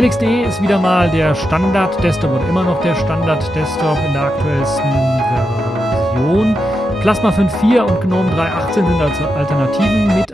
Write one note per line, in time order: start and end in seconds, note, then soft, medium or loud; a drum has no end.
0.00 0.27 G#1 medium
0.00 0.26 C#5 medium
0.00 0.24 C#5 medium
0.00 darbuka dum medium
0.25 0.63 G#3 medium
0.25 0.41 B3 medium
0.25 0.41 D#4 medium
0.25 0.41 G#4 medium
0.25 0.42 B4 medium
0.25 0.44 B4 medium
0.25 darbuka tek medium
0.42 0.77 D#2 medium
0.42 0.63 D#5 medium
0.42 darbuka dum medium
0.64 0.82 G#3 medium
0.64 0.80 B3 soft
0.64 0.80 D#4 medium
0.64 0.81 G#4 medium
0.64 0.80 E5 medium
0.64 0.81 E5 medium
0.64 darbuka tek medium
0.81 1.23 G#3 medium
0.81 0.97 B3 medium
0.81 0.98 D#4 medium
0.81 0.98 G#4 medium
0.81 0.98 E5 medium
0.81 darbuka tek medium
0.98 1.25 G#1 medium
0.98 1.21 D#5 medium
0.98 1.24 D#5 medium
0.98 darbuka dum medium
1.13 darbuka tek soft
1.22 1.62 G#3 medium
1.22 1.40 B3 soft
1.22 1.40 D#4 soft
1.22 1.40 G#4 medium
1.22 1.34 C#5 medium
1.22 1.35 C#5 medium
1.22 darbuka tek medium
1.35 1.43 C#5 medium
1.35 1.42 C#5 medium
1.41 1.76 D#2 medium
1.41 1.80 B4 medium
1.41 1.81 B4 loud
1.41 darbuka dum medium
1.62 1.80 G#3 medium
1.62 1.78 B3 medium
1.62 1.78 D#4 medium
1.62 1.78 G#4 medium
1.62 darbuka tek medium
1.80 2.21 G#3 medium
1.80 1.96 B3 medium
1.80 1.96 D#4 medium
1.80 1.96 G#4 medium
1.80 1.97 C#5 medium
1.80 1.99 C#5 medium
1.80 darbuka tek medium
1.98 2.24 G#1 loud
1.98 2.23 D#5 medium
1.98 2.22 D#5 medium
1.98 darbuka dum medium
2.12 darbuka tek soft
2.21 2.60 G#3 medium
2.21 2.38 B3 medium
2.21 2.38 D#4 soft
2.21 2.38 G#4 medium
2.21 2.40 C#5 medium
2.21 2.41 C#5 medium
2.21 darbuka tek medium
2.39 2.74 D#2 medium
2.39 2.61 B4 medium
2.39 2.64 B4 medium
2.39 darbuka dum medium
2.61 2.77 G#3 medium
2.61 2.76 B3 medium
2.61 2.77 D#4 medium
2.61 2.77 G#4 medium
2.61 2.79 C#5 medium
2.61 2.83 C#5 medium
2.61 darbuka tek medium
2.78 3.18 G#3 medium
2.78 2.94 B3 medium
2.78 2.94 D#4 medium
2.78 2.95 G#4 medium
2.78 2.97 D#5 medium
2.78 3.00 D#5 medium
2.78 darbuka tek medium
2.97 3.22 G#1 medium
2.97 3.21 C#5 medium
2.97 3.24 C#5 medium
2.97 darbuka dum medium
3.19 3.58 G#3 medium
3.19 3.36 B3 soft
3.19 3.36 D#4 medium
3.19 3.36 G#4 medium
3.19 3.39 D#5 medium
3.19 3.40 D#5 medium
3.19 darbuka dum medium
3.39 3.73 D#2 medium
3.39 3.75 B4 medium
3.39 3.81 B4 medium
3.39 darbuka dum medium
3.59 3.74 G#3 medium
3.59 3.74 B3 medium
3.59 3.75 D#4 medium
3.59 3.75 G#4 medium
3.59 darbuka tek medium
3.75 4.00 G#3 medium
3.75 3.91 B3 medium
3.75 3.92 D#4 medium
3.75 3.92 G#4 medium
3.75 3.95 G5 medium
3.79 3.98 G5 loud
3.79 darbuka tek medium
3.95 4.20 C#2 medium
3.95 4.19 D#5 medium
3.95 4.24 D#5 loud
3.95 darbuka dum medium
4.11 darbuka tek soft
4.17 4.56 G#3 medium
4.17 4.34 C#4 soft
4.17 4.34 E4 medium
4.17 4.35 G#4 medium
4.17 4.38 C#5 medium
4.22 4.40 C#5 medium
4.22 darbuka tek medium
4.38 4.71 G#1 medium
4.38 4.61 B4 medium
4.38 4.59 B4 medium
4.38 darbuka dum medium
4.57 4.73 G#3 medium
4.57 4.73 C#4 medium
4.57 4.73 E4 medium
4.57 4.74 G#4 medium
4.57 4.76 C#5 medium
4.57 4.79 C#5 medium
4.62 darbuka tek medium
4.74 5.17 G#3 medium
4.74 4.90 C#4 medium
4.74 4.91 E4 medium
4.74 4.91 G#4 medium
4.74 4.94 D#5 medium
4.74 4.92 D#5 loud
4.79 darbuka tek medium
4.93 5.19 C#2 medium
4.93 5.20 E5 loud
4.93 5.17 E5 medium
4.93 darbuka dum medium
5.08 darbuka tek soft
5.18 5.55 G#3 medium
5.18 5.33 C#4 soft
5.18 5.33 E4 soft
5.18 5.34 G#4 medium
5.18 5.38 G#5 medium
5.18 5.37 G#5 medium
5.18 darbuka tek medium
5.35 5.69 G#1 medium
5.35 5.75 E5 medium
5.35 darbuka dum medium
5.57 5.72 G#3 medium
5.57 5.72 C#4 medium
5.57 5.72 E4 medium
5.57 5.73 G#4 medium
5.57 darbuka tek medium
5.74 5.97 G#3 medium
5.74 5.89 C#4 medium
5.74 5.89 E4 soft
5.74 5.89 G#4 medium
5.74 5.94 E5 loud
5.74 darbuka tek medium
5.78 5.92 E5 medium
5.92 6.17 E2 loud
5.92 6.19 C#5 loud
5.92 6.17 C#5 loud
5.92 darbuka dum loud
6.06 darbuka tek soft
6.16 6.55 G#3 medium
6.16 6.31 B3 medium
6.16 6.31 E4 soft
6.16 6.32 G#4 medium
6.16 6.35 B4 medium
6.16 darbuka tek medium
6.20 6.36 B4 medium
6.34 6.68 B1 medium
6.34 6.55 D#5 medium
6.34 darbuka dum medium
6.56 6.72 G#3 medium
6.56 6.70 B3 medium
6.56 6.70 E4 medium
6.56 6.71 G#4 medium
6.56 6.72 C#5 medium
6.56 6.74 C#5 medium
6.56 darbuka tek medium
6.73 6.95 G#3 medium
6.73 6.87 B3 medium
6.73 6.88 E4 medium
6.73 6.88 G#4 medium
6.73 6.90 C#5 medium
6.73 6.91 C#5 medium
6.73 darbuka tek medium
6.89 7.15 G#1 medium
6.89 7.50 D#5 medium
6.89 darbuka dum medium
6.93 7.51 D#5 medium
7.13 7.51 G#3 medium
7.13 7.29 B3 soft
7.13 7.29 D#4 medium
7.13 7.30 G#4 medium
7.13 darbuka dum medium
7.31 7.65 D#2 medium
7.31 darbuka dum medium
7.52 7.68 G#3 medium
7.52 7.68 B3 medium
7.52 7.68 D#4 medium
7.52 7.69 G#4 medium
7.52 darbuka tek medium
7.69 7.93 G#3 medium
7.69 7.85 B3 medium
7.69 7.86 D#4 medium
7.69 7.86 G#4 medium
7.69 darbuka tek medium
7.87 8.30 G#1 medium
7.87 7.98 C#5 medium
7.87 7.99 C#5 loud
7.87 darbuka dum medium
8.01 darbuka tek soft
8.10 8.51 G#3 medium
8.10 8.27 B3 soft
8.10 8.28 D#4 soft
8.10 8.28 G#4 medium
8.10 8.29 B4 medium
8.10 8.28 B4 medium
8.10 darbuka tek medium
8.23 darbuka tek soft
8.28 8.64 D#2 medium
8.28 8.59 D#5 medium
8.28 8.60 D#5 medium
8.28 darbuka dum medium
8.43 darbuka tek soft
8.52 8.67 G#3 medium
8.52 8.66 B3 medium
8.52 8.67 D#4 medium
8.52 8.67 G#4 medium
8.52 darbuka tek medium
8.57 8.67 C#5 medium
8.57 8.68 C#5 medium
8.57 darbuka tek soft
8.67 8.91 G#3 medium
8.67 8.83 B3 medium
8.67 8.83 D#4 medium
8.67 8.84 G#4 medium
8.67 8.72 B4 medium
8.67 darbuka tek medium
8.72 8.74 A#4 medium
8.72 8.78 A#4 medium
8.72 8.81 B4 medium
8.72 8.83 B4 medium
8.82 9.09 B4 loud
8.82 9.08 B4 medium
8.86 9.28 C#2 medium
8.86 darbuka dum medium
8.99 darbuka tek soft
9.07 9.47 G#3 medium
9.07 9.25 C#4 medium
9.07 9.25 E4 soft
9.07 9.25 G#4 medium
9.07 9.26 D#5 loud
9.07 9.27 D#5 medium
9.07 darbuka tek medium
9.20 9.78 C#5 medium
9.20 darbuka tek soft
9.25 9.62 G#1 medium
9.25 9.78 C#5 medium
9.29 darbuka dum medium
9.40 darbuka tek soft
9.48 9.65 G#3 medium
9.48 9.64 C#4 medium
9.48 9.64 E4 medium
9.48 9.64 G#4 medium
9.48 darbuka tek medium
9.60 darbuka tek soft
9.66 9.89 G#3 medium
9.66 9.82 C#4 soft
9.66 9.82 E4 medium
9.66 9.82 G#4 medium
9.79 10.06 D#5 loud
9.79 9.83 E5 medium
9.79 9.84 E5 medium
9.84 10.26 G#1 medium
9.84 darbuka dum medium
9.98 darbuka tek soft
10.06 10.26 G#3 soft
10.06 10.23 B3 medium
10.06 10.24 D#4 soft
10.06 10.24 G#4 medium
10.06 10.24 E5 medium
10.06 10.26 E5 loud
10.06 darbuka tek medium
10.19 darbuka tek soft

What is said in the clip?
LXD ist wieder mal der Standard-Desktop oder immer noch der Standard-Desktop in der aktuellsten Version. Plasma 5.4 und GNOME 3.18 sind als Alternativen mit